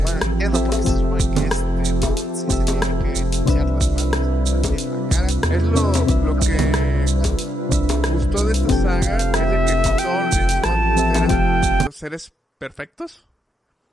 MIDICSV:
0, 0, Header, 1, 6, 480
1, 0, Start_track
1, 0, Tempo, 652174
1, 640, Time_signature, 4, 2, 24, 8
1, 8736, End_track
2, 0, Start_track
2, 0, Title_t, "Flute"
2, 0, Program_c, 0, 73
2, 6649, Note_on_c, 0, 77, 76
2, 6882, Note_on_c, 0, 76, 89
2, 6893, Note_off_c, 0, 77, 0
2, 7350, Note_on_c, 0, 79, 101
2, 7361, Note_off_c, 0, 76, 0
2, 7831, Note_on_c, 0, 81, 100
2, 7842, Note_off_c, 0, 79, 0
2, 8298, Note_off_c, 0, 81, 0
2, 8302, Note_on_c, 0, 79, 111
2, 8736, Note_off_c, 0, 79, 0
2, 8736, End_track
3, 0, Start_track
3, 0, Title_t, "Synth keys"
3, 0, Program_c, 1, 88
3, 0, Control_c, 1, 64, 127
3, 0, Note_on_c, 1, 53, 88
3, 0, Note_on_c, 1, 60, 74
3, 0, Note_on_c, 1, 67, 78
3, 0, Note_on_c, 1, 69, 77
3, 0, Note_on_c, 1, 76, 91
3, 362, Note_off_c, 1, 53, 0
3, 366, Note_off_c, 1, 60, 0
3, 371, Note_off_c, 1, 67, 0
3, 375, Note_off_c, 1, 69, 0
3, 380, Note_off_c, 1, 76, 0
3, 388, Note_on_c, 1, 53, 73
3, 392, Note_on_c, 1, 60, 69
3, 397, Note_on_c, 1, 67, 67
3, 401, Note_on_c, 1, 69, 71
3, 405, Note_on_c, 1, 76, 84
3, 607, Note_off_c, 1, 53, 0
3, 610, Note_off_c, 1, 60, 0
3, 612, Note_off_c, 1, 67, 0
3, 614, Note_off_c, 1, 69, 0
3, 616, Note_off_c, 1, 76, 0
3, 619, Note_on_c, 1, 53, 75
3, 627, Note_on_c, 1, 60, 65
3, 637, Note_on_c, 1, 67, 70
3, 648, Note_on_c, 1, 69, 67
3, 656, Note_on_c, 1, 76, 76
3, 1803, Note_off_c, 1, 53, 0
3, 1807, Note_off_c, 1, 60, 0
3, 1812, Note_off_c, 1, 67, 0
3, 1818, Note_off_c, 1, 69, 0
3, 1821, Note_off_c, 1, 76, 0
3, 1822, Note_on_c, 1, 53, 69
3, 1830, Note_on_c, 1, 60, 67
3, 1838, Note_on_c, 1, 67, 67
3, 1849, Note_on_c, 1, 69, 66
3, 1859, Note_on_c, 1, 76, 82
3, 2525, Note_off_c, 1, 53, 0
3, 2529, Note_off_c, 1, 60, 0
3, 2533, Note_off_c, 1, 67, 0
3, 2538, Note_off_c, 1, 69, 0
3, 2539, Note_on_c, 1, 48, 80
3, 2543, Note_off_c, 1, 76, 0
3, 2549, Note_on_c, 1, 60, 78
3, 2558, Note_on_c, 1, 62, 76
3, 2568, Note_on_c, 1, 71, 81
3, 2571, Control_c, 1, 64, 0
3, 2578, Note_on_c, 1, 76, 95
3, 2697, Control_c, 1, 64, 127
3, 4203, Note_off_c, 1, 48, 0
3, 4208, Note_off_c, 1, 60, 0
3, 4213, Note_off_c, 1, 62, 0
3, 4218, Note_off_c, 1, 71, 0
3, 4223, Note_off_c, 1, 76, 0
3, 4229, Note_on_c, 1, 48, 72
3, 4235, Note_on_c, 1, 60, 67
3, 4239, Note_on_c, 1, 62, 67
3, 4244, Note_on_c, 1, 71, 64
3, 4248, Note_on_c, 1, 76, 77
3, 4448, Note_off_c, 1, 48, 0
3, 4451, Note_off_c, 1, 60, 0
3, 4453, Note_off_c, 1, 62, 0
3, 4456, Note_off_c, 1, 71, 0
3, 4458, Note_off_c, 1, 76, 0
3, 4460, Note_on_c, 1, 48, 75
3, 4469, Note_on_c, 1, 60, 69
3, 4478, Note_on_c, 1, 62, 70
3, 4487, Note_on_c, 1, 71, 70
3, 4498, Note_on_c, 1, 76, 80
3, 5644, Note_off_c, 1, 48, 0
3, 5648, Note_off_c, 1, 60, 0
3, 5653, Note_off_c, 1, 62, 0
3, 5657, Note_off_c, 1, 71, 0
3, 5658, Note_on_c, 1, 48, 71
3, 5662, Note_off_c, 1, 76, 0
3, 5669, Note_on_c, 1, 60, 71
3, 5679, Note_on_c, 1, 62, 68
3, 5687, Note_on_c, 1, 71, 62
3, 5697, Note_on_c, 1, 76, 80
3, 6363, Note_off_c, 1, 48, 0
3, 6368, Note_off_c, 1, 60, 0
3, 6373, Note_off_c, 1, 62, 0
3, 6377, Note_off_c, 1, 71, 0
3, 6382, Note_off_c, 1, 76, 0
3, 6384, Note_on_c, 1, 53, 85
3, 6391, Note_on_c, 1, 60, 74
3, 6402, Note_on_c, 1, 67, 79
3, 6410, Control_c, 1, 64, 0
3, 6411, Note_on_c, 1, 69, 77
3, 6419, Note_on_c, 1, 79, 94
3, 6531, Control_c, 1, 64, 127
3, 8046, Note_off_c, 1, 53, 0
3, 8049, Note_off_c, 1, 60, 0
3, 8055, Note_off_c, 1, 67, 0
3, 8059, Note_off_c, 1, 69, 0
3, 8063, Note_off_c, 1, 79, 0
3, 8068, Note_on_c, 1, 53, 72
3, 8074, Note_on_c, 1, 60, 66
3, 8078, Note_on_c, 1, 67, 67
3, 8082, Note_on_c, 1, 69, 70
3, 8089, Note_on_c, 1, 76, 83
3, 8288, Note_off_c, 1, 53, 0
3, 8291, Note_off_c, 1, 60, 0
3, 8293, Note_off_c, 1, 67, 0
3, 8295, Note_off_c, 1, 69, 0
3, 8297, Note_on_c, 1, 53, 75
3, 8298, Note_off_c, 1, 76, 0
3, 8307, Note_on_c, 1, 60, 70
3, 8317, Note_on_c, 1, 67, 72
3, 8325, Note_on_c, 1, 69, 71
3, 8334, Note_on_c, 1, 77, 86
3, 8736, Note_off_c, 1, 53, 0
3, 8736, Note_off_c, 1, 60, 0
3, 8736, Note_off_c, 1, 67, 0
3, 8736, Note_off_c, 1, 69, 0
3, 8736, Note_off_c, 1, 77, 0
3, 8736, End_track
4, 0, Start_track
4, 0, Title_t, "Ambient pad"
4, 0, Program_c, 2, 92
4, 0, Note_on_c, 2, 53, 71
4, 0, Note_on_c, 2, 60, 71
4, 0, Note_on_c, 2, 65, 71
4, 0, Note_on_c, 2, 67, 68
4, 0, Note_on_c, 2, 69, 80
4, 2530, Note_off_c, 2, 60, 0
4, 2530, Note_off_c, 2, 67, 0
4, 2531, Note_off_c, 2, 53, 0
4, 2531, Note_off_c, 2, 69, 0
4, 2566, Note_on_c, 2, 48, 74
4, 2567, Note_on_c, 2, 55, 71
4, 2567, Note_on_c, 2, 62, 69
4, 2567, Note_on_c, 2, 71, 68
4, 6373, Note_off_c, 2, 48, 0
4, 6374, Note_off_c, 2, 55, 0
4, 6374, Note_off_c, 2, 62, 0
4, 6374, Note_off_c, 2, 71, 0
4, 6403, Note_on_c, 2, 53, 73
4, 6404, Note_on_c, 2, 69, 80
4, 6406, Note_on_c, 2, 60, 71
4, 6407, Note_on_c, 2, 67, 68
4, 8736, Note_off_c, 2, 53, 0
4, 8736, Note_off_c, 2, 60, 0
4, 8736, Note_off_c, 2, 65, 0
4, 8736, Note_off_c, 2, 67, 0
4, 8736, Note_off_c, 2, 69, 0
4, 8736, End_track
5, 0, Start_track
5, 0, Title_t, "Analog synth bass"
5, 0, Program_c, 3, 38
5, 0, Note_on_c, 3, 29, 79
5, 123, Note_off_c, 3, 29, 0
5, 162, Note_on_c, 3, 33, 93
5, 610, Note_off_c, 3, 33, 0
5, 640, Note_on_c, 3, 29, 99
5, 1569, Note_off_c, 3, 29, 0
5, 1842, Note_on_c, 3, 29, 95
5, 2290, Note_off_c, 3, 29, 0
5, 2323, Note_on_c, 3, 29, 96
5, 2522, Note_off_c, 3, 29, 0
5, 2562, Note_on_c, 3, 36, 97
5, 3490, Note_off_c, 3, 36, 0
5, 3764, Note_on_c, 3, 36, 86
5, 3963, Note_off_c, 3, 36, 0
5, 4001, Note_on_c, 3, 40, 100
5, 4450, Note_off_c, 3, 40, 0
5, 4484, Note_on_c, 3, 36, 99
5, 5411, Note_off_c, 3, 36, 0
5, 5680, Note_on_c, 3, 36, 102
5, 6129, Note_off_c, 3, 36, 0
5, 6164, Note_on_c, 3, 36, 93
5, 6363, Note_off_c, 3, 36, 0
5, 6401, Note_on_c, 3, 29, 104
5, 7329, Note_off_c, 3, 29, 0
5, 7600, Note_on_c, 3, 29, 85
5, 7801, Note_off_c, 3, 29, 0
5, 7839, Note_on_c, 3, 33, 97
5, 8289, Note_off_c, 3, 33, 0
5, 8321, Note_on_c, 3, 29, 99
5, 8736, Note_off_c, 3, 29, 0
5, 8736, End_track
6, 0, Start_track
6, 0, Title_t, "Drums"
6, 50, Note_on_c, 9, 46, 52
6, 57, Note_on_c, 9, 82, 40
6, 123, Note_off_c, 9, 46, 0
6, 130, Note_off_c, 9, 82, 0
6, 158, Note_on_c, 9, 37, 101
6, 158, Note_on_c, 9, 46, 47
6, 165, Note_on_c, 9, 82, 32
6, 232, Note_off_c, 9, 37, 0
6, 232, Note_off_c, 9, 46, 0
6, 238, Note_off_c, 9, 82, 0
6, 403, Note_on_c, 9, 82, 68
6, 477, Note_off_c, 9, 82, 0
6, 529, Note_on_c, 9, 46, 53
6, 531, Note_on_c, 9, 60, 57
6, 536, Note_on_c, 9, 82, 39
6, 603, Note_off_c, 9, 46, 0
6, 604, Note_off_c, 9, 60, 0
6, 609, Note_off_c, 9, 82, 0
6, 635, Note_on_c, 9, 46, 39
6, 641, Note_on_c, 9, 36, 111
6, 642, Note_on_c, 9, 82, 31
6, 709, Note_off_c, 9, 46, 0
6, 714, Note_off_c, 9, 36, 0
6, 716, Note_off_c, 9, 82, 0
6, 881, Note_on_c, 9, 36, 105
6, 883, Note_on_c, 9, 82, 73
6, 955, Note_off_c, 9, 36, 0
6, 957, Note_off_c, 9, 82, 0
6, 1004, Note_on_c, 9, 46, 49
6, 1004, Note_on_c, 9, 64, 69
6, 1011, Note_on_c, 9, 82, 43
6, 1078, Note_off_c, 9, 46, 0
6, 1078, Note_off_c, 9, 64, 0
6, 1085, Note_off_c, 9, 82, 0
6, 1113, Note_on_c, 9, 37, 101
6, 1113, Note_on_c, 9, 46, 42
6, 1120, Note_on_c, 9, 82, 30
6, 1187, Note_off_c, 9, 37, 0
6, 1187, Note_off_c, 9, 46, 0
6, 1194, Note_off_c, 9, 82, 0
6, 1361, Note_on_c, 9, 82, 77
6, 1435, Note_off_c, 9, 82, 0
6, 1485, Note_on_c, 9, 46, 52
6, 1492, Note_on_c, 9, 82, 43
6, 1493, Note_on_c, 9, 36, 61
6, 1494, Note_on_c, 9, 60, 53
6, 1558, Note_off_c, 9, 46, 0
6, 1565, Note_off_c, 9, 82, 0
6, 1566, Note_off_c, 9, 36, 0
6, 1567, Note_off_c, 9, 60, 0
6, 1597, Note_on_c, 9, 46, 44
6, 1603, Note_on_c, 9, 82, 33
6, 1670, Note_off_c, 9, 46, 0
6, 1677, Note_off_c, 9, 82, 0
6, 1841, Note_on_c, 9, 36, 94
6, 1841, Note_on_c, 9, 82, 75
6, 1914, Note_off_c, 9, 82, 0
6, 1915, Note_off_c, 9, 36, 0
6, 1965, Note_on_c, 9, 46, 54
6, 1972, Note_on_c, 9, 82, 42
6, 1974, Note_on_c, 9, 60, 62
6, 2039, Note_off_c, 9, 46, 0
6, 2045, Note_off_c, 9, 82, 0
6, 2048, Note_off_c, 9, 60, 0
6, 2076, Note_on_c, 9, 37, 97
6, 2076, Note_on_c, 9, 46, 42
6, 2083, Note_on_c, 9, 82, 31
6, 2149, Note_off_c, 9, 37, 0
6, 2149, Note_off_c, 9, 46, 0
6, 2156, Note_off_c, 9, 82, 0
6, 2213, Note_on_c, 9, 36, 57
6, 2286, Note_off_c, 9, 36, 0
6, 2322, Note_on_c, 9, 82, 75
6, 2395, Note_off_c, 9, 82, 0
6, 2447, Note_on_c, 9, 46, 51
6, 2454, Note_on_c, 9, 82, 45
6, 2521, Note_off_c, 9, 46, 0
6, 2527, Note_off_c, 9, 82, 0
6, 2557, Note_on_c, 9, 46, 37
6, 2562, Note_on_c, 9, 36, 112
6, 2564, Note_on_c, 9, 82, 33
6, 2631, Note_off_c, 9, 46, 0
6, 2636, Note_off_c, 9, 36, 0
6, 2638, Note_off_c, 9, 82, 0
6, 2803, Note_on_c, 9, 36, 97
6, 2805, Note_on_c, 9, 82, 81
6, 2877, Note_off_c, 9, 36, 0
6, 2879, Note_off_c, 9, 82, 0
6, 2930, Note_on_c, 9, 46, 46
6, 2937, Note_on_c, 9, 82, 42
6, 3003, Note_off_c, 9, 46, 0
6, 3010, Note_off_c, 9, 82, 0
6, 3039, Note_on_c, 9, 37, 93
6, 3039, Note_on_c, 9, 46, 42
6, 3046, Note_on_c, 9, 82, 30
6, 3113, Note_off_c, 9, 37, 0
6, 3113, Note_off_c, 9, 46, 0
6, 3119, Note_off_c, 9, 82, 0
6, 3284, Note_on_c, 9, 82, 75
6, 3358, Note_off_c, 9, 82, 0
6, 3412, Note_on_c, 9, 46, 48
6, 3414, Note_on_c, 9, 36, 61
6, 3418, Note_on_c, 9, 60, 49
6, 3418, Note_on_c, 9, 82, 44
6, 3485, Note_off_c, 9, 46, 0
6, 3488, Note_off_c, 9, 36, 0
6, 3491, Note_off_c, 9, 60, 0
6, 3492, Note_off_c, 9, 82, 0
6, 3521, Note_on_c, 9, 46, 42
6, 3528, Note_on_c, 9, 82, 35
6, 3595, Note_off_c, 9, 46, 0
6, 3602, Note_off_c, 9, 82, 0
6, 3763, Note_on_c, 9, 36, 99
6, 3767, Note_on_c, 9, 82, 75
6, 3837, Note_off_c, 9, 36, 0
6, 3841, Note_off_c, 9, 82, 0
6, 3890, Note_on_c, 9, 46, 51
6, 3897, Note_on_c, 9, 82, 44
6, 3964, Note_off_c, 9, 46, 0
6, 3971, Note_off_c, 9, 82, 0
6, 3998, Note_on_c, 9, 37, 97
6, 3998, Note_on_c, 9, 46, 42
6, 4005, Note_on_c, 9, 82, 33
6, 4071, Note_off_c, 9, 37, 0
6, 4071, Note_off_c, 9, 46, 0
6, 4078, Note_off_c, 9, 82, 0
6, 4242, Note_on_c, 9, 82, 77
6, 4316, Note_off_c, 9, 82, 0
6, 4370, Note_on_c, 9, 46, 53
6, 4377, Note_on_c, 9, 82, 45
6, 4380, Note_on_c, 9, 60, 66
6, 4444, Note_off_c, 9, 46, 0
6, 4450, Note_off_c, 9, 82, 0
6, 4454, Note_off_c, 9, 60, 0
6, 4478, Note_on_c, 9, 46, 37
6, 4483, Note_on_c, 9, 36, 112
6, 4485, Note_on_c, 9, 82, 31
6, 4552, Note_off_c, 9, 46, 0
6, 4557, Note_off_c, 9, 36, 0
6, 4559, Note_off_c, 9, 82, 0
6, 4723, Note_on_c, 9, 36, 96
6, 4724, Note_on_c, 9, 82, 78
6, 4797, Note_off_c, 9, 36, 0
6, 4798, Note_off_c, 9, 82, 0
6, 4849, Note_on_c, 9, 46, 47
6, 4849, Note_on_c, 9, 64, 66
6, 4856, Note_on_c, 9, 82, 42
6, 4923, Note_off_c, 9, 46, 0
6, 4923, Note_off_c, 9, 64, 0
6, 4929, Note_off_c, 9, 82, 0
6, 4959, Note_on_c, 9, 37, 94
6, 4959, Note_on_c, 9, 46, 39
6, 4966, Note_on_c, 9, 82, 31
6, 5033, Note_off_c, 9, 37, 0
6, 5033, Note_off_c, 9, 46, 0
6, 5039, Note_off_c, 9, 82, 0
6, 5205, Note_on_c, 9, 82, 76
6, 5279, Note_off_c, 9, 82, 0
6, 5329, Note_on_c, 9, 46, 47
6, 5334, Note_on_c, 9, 36, 59
6, 5334, Note_on_c, 9, 60, 48
6, 5336, Note_on_c, 9, 82, 42
6, 5403, Note_off_c, 9, 46, 0
6, 5407, Note_off_c, 9, 60, 0
6, 5408, Note_off_c, 9, 36, 0
6, 5410, Note_off_c, 9, 82, 0
6, 5436, Note_on_c, 9, 46, 43
6, 5443, Note_on_c, 9, 82, 33
6, 5510, Note_off_c, 9, 46, 0
6, 5517, Note_off_c, 9, 82, 0
6, 5682, Note_on_c, 9, 36, 100
6, 5682, Note_on_c, 9, 82, 75
6, 5755, Note_off_c, 9, 36, 0
6, 5756, Note_off_c, 9, 82, 0
6, 5808, Note_on_c, 9, 46, 48
6, 5812, Note_on_c, 9, 60, 61
6, 5815, Note_on_c, 9, 82, 46
6, 5881, Note_off_c, 9, 46, 0
6, 5886, Note_off_c, 9, 60, 0
6, 5888, Note_off_c, 9, 82, 0
6, 5916, Note_on_c, 9, 37, 94
6, 5916, Note_on_c, 9, 46, 40
6, 5923, Note_on_c, 9, 82, 33
6, 5990, Note_off_c, 9, 37, 0
6, 5990, Note_off_c, 9, 46, 0
6, 5996, Note_off_c, 9, 82, 0
6, 6053, Note_on_c, 9, 36, 60
6, 6127, Note_off_c, 9, 36, 0
6, 6162, Note_on_c, 9, 82, 79
6, 6235, Note_off_c, 9, 82, 0
6, 6287, Note_on_c, 9, 46, 49
6, 6294, Note_on_c, 9, 82, 43
6, 6360, Note_off_c, 9, 46, 0
6, 6367, Note_off_c, 9, 82, 0
6, 6396, Note_on_c, 9, 46, 39
6, 6401, Note_on_c, 9, 36, 114
6, 6403, Note_on_c, 9, 82, 28
6, 6470, Note_off_c, 9, 46, 0
6, 6474, Note_off_c, 9, 36, 0
6, 6477, Note_off_c, 9, 82, 0
6, 6640, Note_on_c, 9, 36, 90
6, 6642, Note_on_c, 9, 82, 74
6, 6714, Note_off_c, 9, 36, 0
6, 6716, Note_off_c, 9, 82, 0
6, 6766, Note_on_c, 9, 46, 50
6, 6773, Note_on_c, 9, 82, 41
6, 6840, Note_off_c, 9, 46, 0
6, 6847, Note_off_c, 9, 82, 0
6, 6873, Note_on_c, 9, 37, 89
6, 6873, Note_on_c, 9, 46, 41
6, 6880, Note_on_c, 9, 82, 30
6, 6947, Note_off_c, 9, 37, 0
6, 6947, Note_off_c, 9, 46, 0
6, 6954, Note_off_c, 9, 82, 0
6, 7120, Note_on_c, 9, 82, 73
6, 7194, Note_off_c, 9, 82, 0
6, 7242, Note_on_c, 9, 46, 51
6, 7249, Note_on_c, 9, 82, 42
6, 7251, Note_on_c, 9, 36, 60
6, 7256, Note_on_c, 9, 60, 47
6, 7316, Note_off_c, 9, 46, 0
6, 7322, Note_off_c, 9, 82, 0
6, 7325, Note_off_c, 9, 36, 0
6, 7330, Note_off_c, 9, 60, 0
6, 7348, Note_on_c, 9, 46, 43
6, 7355, Note_on_c, 9, 82, 34
6, 7422, Note_off_c, 9, 46, 0
6, 7429, Note_off_c, 9, 82, 0
6, 7595, Note_on_c, 9, 82, 73
6, 7599, Note_on_c, 9, 36, 99
6, 7669, Note_off_c, 9, 82, 0
6, 7673, Note_off_c, 9, 36, 0
6, 7719, Note_on_c, 9, 46, 49
6, 7726, Note_on_c, 9, 82, 45
6, 7793, Note_off_c, 9, 46, 0
6, 7800, Note_off_c, 9, 82, 0
6, 7828, Note_on_c, 9, 37, 94
6, 7828, Note_on_c, 9, 46, 41
6, 7835, Note_on_c, 9, 82, 33
6, 7901, Note_off_c, 9, 37, 0
6, 7901, Note_off_c, 9, 46, 0
6, 7908, Note_off_c, 9, 82, 0
6, 8076, Note_on_c, 9, 82, 74
6, 8150, Note_off_c, 9, 82, 0
6, 8202, Note_on_c, 9, 46, 51
6, 8208, Note_on_c, 9, 60, 65
6, 8209, Note_on_c, 9, 82, 45
6, 8276, Note_off_c, 9, 46, 0
6, 8281, Note_off_c, 9, 60, 0
6, 8283, Note_off_c, 9, 82, 0
6, 8312, Note_on_c, 9, 46, 39
6, 8319, Note_on_c, 9, 36, 114
6, 8319, Note_on_c, 9, 82, 29
6, 8386, Note_off_c, 9, 46, 0
6, 8393, Note_off_c, 9, 36, 0
6, 8393, Note_off_c, 9, 82, 0
6, 8559, Note_on_c, 9, 36, 96
6, 8561, Note_on_c, 9, 82, 71
6, 8632, Note_off_c, 9, 36, 0
6, 8635, Note_off_c, 9, 82, 0
6, 8685, Note_on_c, 9, 46, 49
6, 8685, Note_on_c, 9, 64, 73
6, 8692, Note_on_c, 9, 82, 39
6, 8736, Note_off_c, 9, 46, 0
6, 8736, Note_off_c, 9, 64, 0
6, 8736, Note_off_c, 9, 82, 0
6, 8736, End_track
0, 0, End_of_file